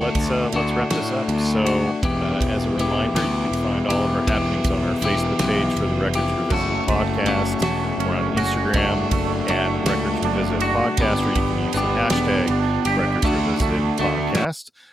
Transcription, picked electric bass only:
0.15 D2
0.54 D2
0.91 A2
1.28 D2
2.03 E1
2.41 E1
2.77 E1
3.14 D2
3.52 E1
3.89 E1
4.28 E1
4.65 E1
5.02 E1
5.40 B1
5.76 F1
6.51 F#1
6.88 F#1
7.24 F#1
7.61 E1
7.98 F#1
8.35 F#1
8.74 F#1
9.11 F#1
9.49 F#1
9.85 C#2
10.23 F#1
10.98 G1
11.35 G1
11.74 G1
12.11 E1
12.49 G1
12.86 G1
13.23 D2
13.60 D2
13.99 D2
14.35 A2

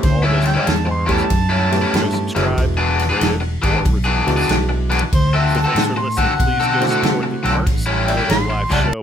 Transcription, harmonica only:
0.03 C5
0.24 E5
0.47 G5
0.68 A5
0.91 C6
1.12 A5
5.15 C5
5.35 E5
5.56 A5
5.76 A5
5.97 C6
6.19 F#5
8.08 D5 E5 G5
8.30 C6
8.73 D5 F#5 A5

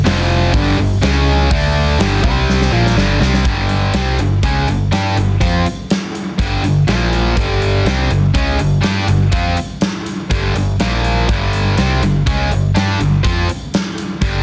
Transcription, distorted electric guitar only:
0.05 F2 C3 F3
0.53 G2 D3 G3
0.78 G2 D3
1.02 C#3 G#3 C#4
1.51 D3 A3 D4
1.99 G2 D3 G3
2.23 C3 G3 C4
2.72 A#2 F3 A#3
2.96 G2 D3 G3
3.20 C3 G3 C4
3.45 G2 D3 G3
3.94 C3 G3 C4
4.20 G2 D3
4.44 C#3 G#3 C#4
4.68 G2 D3
4.92 G3 D4 G4
5.16 G2 D3
5.40 F3 C4 F4
6.39 G2 D3 G3
6.64 G2 D3
6.88 A#2 F3 A#3
7.36 G2 D3 G3
7.85 C3 G3 C4
8.10 G2 D3
8.34 C#3 G#3 C#4
8.59 G2 D3
8.82 G3 D4 G4
9.07 G2 D3
9.32 F3 C4 F4
10.30 G2 D3 G3
10.55 G2 D3
10.80 A#2 F3 A#3
11.29 G2 D3 G3
11.77 C3 G3 C4
12.02 G2 D3
12.26 C#3 G#3 C#4
12.50 G2 D3
12.75 G3 D4 G4
12.99 G2 D3
13.23 F3 C4 F4
14.21 G2 D3 G3

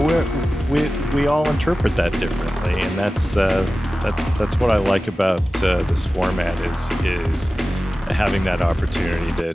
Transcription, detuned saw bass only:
Already playing: F1
0.43 D#1
1.46 D#1
2.31 D#1
2.65 D#1
3.16 D#1
3.67 D#1
4.53 D#1
5.55 A#1
5.89 D#1
6.40 D#1
7.25 D#1
7.59 F#1
8.11 D#1
8.62 D#1
9.13 D#1

